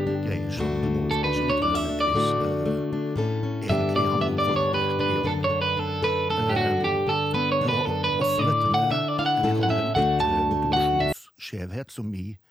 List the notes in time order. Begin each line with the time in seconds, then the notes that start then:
Already playing: G2 D3 B3 G4
0.07 D4
0.31 D4
0.57 D2 D3 A3 D4 F#4
0.83 D3
1.11 A3 A4
1.24 B4
1.36 D4
1.50 C#5
1.62 E4 D5
1.75 F#4 E5
1.89 D4
2.00 D5
2.14 A2 D3 A3 D4 F#4
2.40 D3
2.66 A3
2.93 D4
3.16 A2 C#4 E4 A4
3.43 C#4
3.69 G2 D3 B3 D4 G4 E5
3.96 D3 D5
4.21 B3 E5
4.38 D5
4.48 D4
4.56 C#5
4.73 G4 B4
4.99 D4 B4
5.23 F#2 D3 D4 A4
5.44 C#5
5.50 D3
5.62 B4
5.77 D4 A4
6.02 A4 B4
6.30 D4 A4
6.49 G4
6.55 D4 F#4
6.80 G2 G4
7.07 D3 A4
7.34 B3 B4
7.52 C#5
7.61 D4
7.68 B4
7.85 F#2 A4
8.04 B4
8.12 G2
8.21 C#5
8.38 A2 D5
8.65 D3
8.74 F#5
8.91 D4 E5
9.08 D5
9.19 E4 F5
9.26 F#5
9.43 A2 C#4 E4 A4
9.63 F#5
9.69 C#4 E5
9.95 D2 D3 A3 D4 F#4 F#5
10.20 D3 A5
10.51 A3
10.73 F#4 F#5
11.00 D4 E5